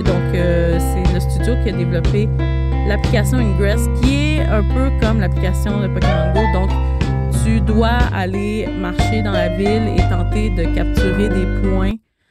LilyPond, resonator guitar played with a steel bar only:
\new Staff \with { instrumentName = "Resonator guitar played with a steel bar" } { \time 12/8 \key c \mixolydian \tempo 4. = 60 a''4 r1 r4 | r2. <ees'' g''>8 <e'' a''>8 bes''2 | r4. f''8 ees''8 f''8 f''4. b'4. | }